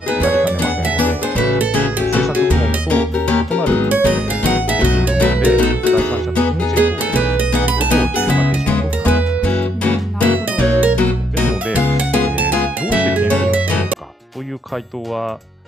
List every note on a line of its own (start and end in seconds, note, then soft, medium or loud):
0.06 0.20 B3 medium
0.06 0.21 D#4 soft
0.06 0.20 G#4 medium
0.06 0.21 B4 medium
0.20 1.13 E2 medium
0.20 0.41 E3 medium
0.20 0.42 B3 medium
0.20 0.42 D4 medium
0.20 0.42 G#4 medium
0.20 0.45 C#5 medium
0.47 0.60 D5 medium
0.59 0.70 E3 medium
0.59 0.70 B3 medium
0.59 0.70 D4 medium
0.59 0.71 G#4 medium
0.59 0.84 F#5 medium
0.82 0.97 B3 soft
0.82 0.97 D4 medium
0.82 0.97 G#4 medium
0.82 0.99 E5 medium
0.98 1.09 E3 medium
0.98 1.09 B3 medium
0.98 1.09 D4 medium
0.98 1.09 G#4 loud
0.98 1.22 D5 medium
1.21 1.36 B3 soft
1.21 1.36 D4 medium
1.21 1.36 G#4 medium
1.21 1.36 C5 medium
1.35 2.28 A1 medium
1.35 1.57 C#3 medium
1.35 1.57 E3 medium
1.35 1.57 A3 medium
1.35 1.57 C#4 medium
1.35 1.57 F#4 medium
1.35 1.60 B4 medium
1.61 1.75 A4 medium
1.74 1.85 C#3 medium
1.74 1.85 E3 medium
1.74 1.86 A3 medium
1.74 1.86 C#4 medium
1.74 1.86 F#4 medium
1.74 1.98 G#4 medium
1.97 2.12 A3 soft
1.97 2.13 C#4 medium
1.97 2.12 F#4 medium
1.97 2.12 G4 medium
2.12 2.24 C#3 medium
2.12 2.24 E3 medium
2.12 2.24 A3 medium
2.12 2.25 C#4 medium
2.12 2.36 F#4 medium
2.12 2.24 F#4 medium
2.35 2.50 A3 medium
2.35 2.50 C#4 medium
2.35 2.50 F#4 medium
2.35 2.50 G#4 medium
2.50 3.43 D#2 medium
2.50 2.72 D#3 medium
2.50 2.72 A#3 medium
2.50 2.72 C#4 medium
2.50 2.72 G4 medium
2.50 2.74 A#4 medium
2.50 2.73 A#4 medium
2.74 2.83 D#5 loud
2.90 3.01 D#3 medium
2.90 3.01 A#3 medium
2.90 3.01 C#4 medium
2.90 3.02 G4 medium
2.90 3.02 A#4 loud
3.14 3.26 C#4 soft
3.14 3.26 G4 soft
3.14 3.27 A#4 soft
3.28 3.39 D#3 medium
3.28 3.39 A#3 medium
3.28 3.39 C#4 loud
3.28 3.39 G4 medium
3.28 3.39 A#4 medium
3.51 3.66 C#4 soft
3.51 3.66 G4 medium
3.51 3.66 A#4 medium
3.66 3.98 G#1 medium
3.66 3.88 D#3 medium
3.66 3.88 F#3 medium
3.66 3.88 B3 medium
3.66 3.88 D#4 medium
3.66 3.88 G#4 medium
3.91 4.05 C#5 medium
4.04 4.37 G#1 medium
4.04 4.16 D#3 medium
4.04 4.16 F#3 medium
4.04 4.17 B3 medium
4.04 4.16 D#4 medium
4.04 4.16 G#4 medium
4.04 4.29 D#5 medium
4.28 4.43 B3 soft
4.28 4.43 D#4 medium
4.28 4.43 G#4 medium
4.28 4.44 F5 medium
4.43 4.76 A1 medium
4.43 4.54 D#3 medium
4.43 4.55 F#3 medium
4.43 4.55 B3 medium
4.43 4.55 D#4 medium
4.43 4.55 G#4 medium
4.43 4.68 F#5 loud
4.68 4.80 B3 soft
4.68 4.80 D#4 medium
4.68 4.81 G#4 medium
4.68 4.83 E5 medium
4.80 5.75 B1 loud
4.80 5.02 B2 medium
4.80 5.02 F#3 medium
4.80 5.03 A3 medium
4.80 5.03 D#4 medium
4.80 5.03 F#4 medium
4.84 5.07 D#5 medium
5.07 5.21 C#5 medium
5.20 5.31 B2 medium
5.20 5.32 F#3 medium
5.20 5.32 A3 loud
5.20 5.32 D#4 medium
5.20 5.32 F#4 loud
5.20 5.44 B4 medium
5.43 5.58 A3 soft
5.43 5.58 D#4 medium
5.43 5.58 F#4 medium
5.43 5.59 A#4 medium
5.58 5.70 B2 medium
5.58 5.70 F#3 medium
5.58 5.70 A3 medium
5.58 5.70 D#4 medium
5.58 5.71 F#4 loud
5.63 5.84 A4 medium
5.83 5.97 A3 soft
5.83 5.97 D#4 soft
5.83 5.97 F#4 medium
5.83 6.34 F#4 medium
5.97 6.90 E2 medium
5.97 6.18 E3 medium
5.97 6.19 B3 medium
5.97 6.19 D#4 medium
5.97 6.19 G#4 medium
6.35 6.47 E3 medium
6.35 6.47 B3 loud
6.35 6.48 D#4 loud
6.35 6.48 G#4 loud
6.60 6.75 B3 soft
6.60 6.75 D#4 medium
6.60 6.74 G#4 medium
6.76 6.86 E3 medium
6.76 6.87 B3 medium
6.76 6.87 D#4 loud
6.76 6.87 G#4 loud
6.76 6.99 G#4 medium
6.98 7.12 B3 medium
6.98 7.12 D#4 medium
6.98 7.12 G#4 medium
6.98 7.14 A4 medium
7.12 8.06 B1 medium
7.12 7.34 E3 medium
7.12 7.34 B3 medium
7.12 7.34 D#4 medium
7.12 7.34 G#4 medium
7.12 7.38 B4 medium
7.39 7.53 D#5 loud
7.52 7.63 E3 loud
7.52 7.63 B3 medium
7.52 7.64 D#4 loud
7.52 7.64 G#4 loud
7.52 7.66 F#5 medium
7.68 7.79 B5 loud
7.77 7.90 B3 soft
7.77 7.90 D#4 medium
7.77 7.90 G#4 medium
7.81 7.91 A5 medium
7.90 8.01 E3 medium
7.90 8.02 B3 medium
7.90 8.02 D#4 loud
7.90 8.02 G#4 loud
7.90 8.16 G#5 medium
8.14 8.28 B3 medium
8.14 8.28 D#4 medium
8.14 8.28 G#4 medium
8.14 8.29 F#5 loud
8.27 8.59 C#2 medium
8.27 8.49 C#3 medium
8.27 8.49 G#3 medium
8.27 8.50 B3 medium
8.27 8.50 E4 medium
8.27 8.50 G#4 medium
8.27 8.52 E5 medium
8.54 8.69 D#5 medium
8.66 9.00 D#2 medium
8.66 8.78 C#3 medium
8.66 8.78 G#3 medium
8.66 8.78 B3 medium
8.66 8.79 E4 medium
8.66 8.79 G#4 medium
8.66 8.91 C#5 medium
8.93 9.06 A#4 medium
9.05 9.38 E2 medium
9.05 9.17 C#3 medium
9.05 9.17 G#3 medium
9.05 9.17 B3 medium
9.05 9.17 E4 medium
9.05 9.17 G#4 medium
9.05 9.43 B4 medium
9.43 10.36 F#2 medium
9.43 9.65 C#3 medium
9.43 9.65 E3 medium
9.43 9.65 A#3 medium
9.43 9.66 C#4 medium
9.43 9.65 F#4 medium
9.81 9.93 C#3 medium
9.81 9.94 E3 medium
9.81 9.93 A#3 medium
9.81 9.94 C#4 medium
9.81 9.94 F#4 medium
10.20 10.32 C#3 medium
10.20 10.32 E3 loud
10.20 10.32 A#3 medium
10.20 10.33 C#4 medium
10.20 10.33 F#4 loud
10.20 10.45 E5 medium
10.47 10.61 D#5 medium
10.58 11.51 B1 medium
10.58 10.80 B2 medium
10.58 10.80 F#3 medium
10.58 10.81 A#3 medium
10.58 10.81 D#4 medium
10.58 10.81 F#4 medium
10.58 10.84 C#5 medium
10.83 10.92 A#4 medium
10.98 11.09 B2 medium
10.98 11.09 F#3 medium
10.98 11.09 A#3 medium
10.98 11.09 D#4 medium
10.98 11.10 F#4 loud
11.37 11.48 B2 medium
11.37 11.48 F#3 medium
11.37 11.48 A#3 medium
11.37 11.48 D#4 medium
11.37 11.48 F#4 loud
11.37 11.61 D#5 medium
11.61 11.75 E5 medium
11.74 12.67 C#2 medium
11.74 11.96 C#3 medium
11.74 11.96 G#3 medium
11.74 11.97 B3 medium
11.74 11.97 F4 medium
11.74 11.97 G#4 medium
11.74 11.99 F5 loud
11.99 12.13 F#5 medium
12.13 12.25 C#3 medium
12.13 12.25 G#3 medium
12.13 12.25 B3 medium
12.13 12.25 F4 loud
12.13 12.25 G#4 loud
12.13 12.37 G#5 medium
12.38 12.52 A5 medium
12.52 12.64 C#3 medium
12.52 12.64 G#3 medium
12.52 12.64 B3 loud
12.52 12.64 F4 medium
12.52 12.64 G#4 medium
12.52 12.75 G#5 medium
12.77 12.91 F5 medium
12.89 13.83 F#2 medium
12.89 13.12 C#3 medium
12.89 13.13 E3 medium
12.89 13.13 A3 medium
12.89 13.13 C#4 medium
12.89 13.13 F#4 medium
12.89 13.15 E5 medium
13.16 13.30 G#4 soft
13.30 13.41 C#3 medium
13.30 13.41 E3 medium
13.30 13.42 A3 medium
13.30 13.41 C#4 medium
13.30 13.42 F#4 medium
13.30 13.53 C#5 medium
13.53 13.67 E5 medium
13.68 13.80 C#3 medium
13.68 13.80 E3 medium
13.68 13.81 A3 medium
13.68 13.80 C#4 medium
13.68 13.81 F#4 medium
13.68 13.91 D#5 medium